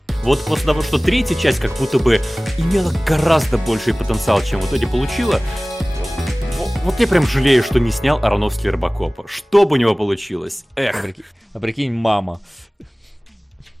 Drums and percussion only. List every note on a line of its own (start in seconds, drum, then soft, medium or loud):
0.09 kick loud
0.09 tambourine medium
0.23 closed hi-hat soft
0.23 tambourine soft
0.33 open hi-hat loud
0.33 tambourine medium
0.47 tambourine medium
0.56 kick loud
0.56 snare loud
0.56 clap loud
0.56 tambourine medium
0.71 tambourine soft
0.71 high conga loud
0.80 open hi-hat loud
0.80 tambourine medium
0.94 tambourine medium
1.03 kick loud
1.03 tambourine medium
1.03 tambourine loud
1.17 tambourine soft
1.28 open hi-hat loud
1.28 tambourine medium
1.42 tambourine medium
1.51 kick loud
1.51 snare loud
1.51 clap loud
1.51 tambourine medium
1.65 snare soft
1.65 tambourine soft
1.75 open hi-hat loud
1.75 tambourine medium
1.90 tambourine medium
1.99 kick loud
1.99 tambourine medium
2.13 snare soft
2.13 tambourine soft
2.23 open hi-hat loud
2.23 tambourine medium
2.37 tambourine medium
2.46 kick loud
2.46 snare loud
2.46 clap loud
2.46 tambourine medium
2.61 tambourine soft
2.61 high conga loud
2.71 open hi-hat loud
2.71 tambourine medium
2.85 tambourine medium
2.95 kick loud
2.95 tambourine medium
3.08 open hi-hat medium
3.08 tambourine soft
3.08 high conga medium
3.19 open hi-hat loud
3.19 tambourine medium
3.32 tambourine medium
3.32 high conga loud
3.42 kick loud
3.42 snare loud
3.42 clap loud
3.42 tambourine medium
3.56 tambourine soft
3.66 open hi-hat loud
3.66 tambourine medium
3.80 tambourine medium
3.90 kick loud
3.90 tambourine medium
4.04 closed hi-hat soft
4.04 tambourine soft
4.14 open hi-hat loud
4.14 tambourine medium
4.28 tambourine medium
4.37 kick loud
4.37 snare loud
4.37 clap loud
4.37 tambourine medium
4.52 tambourine soft
4.52 high conga medium
4.61 open hi-hat loud
4.61 tambourine medium
4.75 tambourine medium
4.85 kick loud
4.85 tambourine medium
5.00 tambourine soft
5.09 open hi-hat loud
5.09 tambourine medium
5.23 tambourine medium
5.33 kick loud
5.33 snare loud
5.33 clap loud
5.33 tambourine medium
5.46 snare soft
5.46 tambourine soft
5.57 open hi-hat loud
5.57 tambourine medium
5.70 tambourine medium
5.80 kick loud
5.80 tambourine medium
5.94 snare soft
5.94 tambourine soft
6.04 open hi-hat loud
6.04 tambourine medium
6.19 tambourine medium
6.28 kick loud
6.28 snare loud
6.28 clap loud
6.28 tambourine medium
6.42 tambourine soft
6.42 high conga medium
6.52 open hi-hat loud
6.52 tambourine medium
6.65 tambourine medium
6.76 kick loud
6.76 tambourine medium
6.76 tambourine loud
6.89 open hi-hat medium
6.89 tambourine soft
6.89 high conga medium
6.99 open hi-hat loud
6.99 tambourine medium
7.13 tambourine medium
7.13 high conga medium
7.23 kick loud
7.23 snare loud
7.23 clap loud
7.23 tambourine medium
7.37 tambourine soft
7.47 open hi-hat loud
7.47 tambourine medium
7.61 tambourine medium
7.71 kick loud